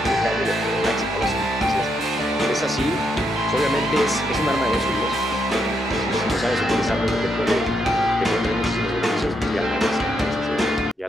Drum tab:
CC |x-------|--------|--------|--------|
HH |--o-o-o-|o-o-o-o-|o-o-o-o-|o-o-o---|
SD |----o---|----o---|----o---|----o-oo|
BD |o-----o-|o-----o-|o-----o-|o-----o-|

CC |x-x-x-x-|x-x-x-x-|x-x-x-x-|
HH |--------|--------|--------|
SD |--o---o-|--o---o-|--o---o-|
BD |o--oo--o|o--oo--o|o--oo--o|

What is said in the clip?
qué lo engaño y le pongo un like si no lo siento? Entonces, es así. Pues obviamente es, es un arma de dos filos. Eh, si, lo sabes utilizar, creo que te puede, te puede traer muchísimos beneficios y al revés, ¿no? Este, ya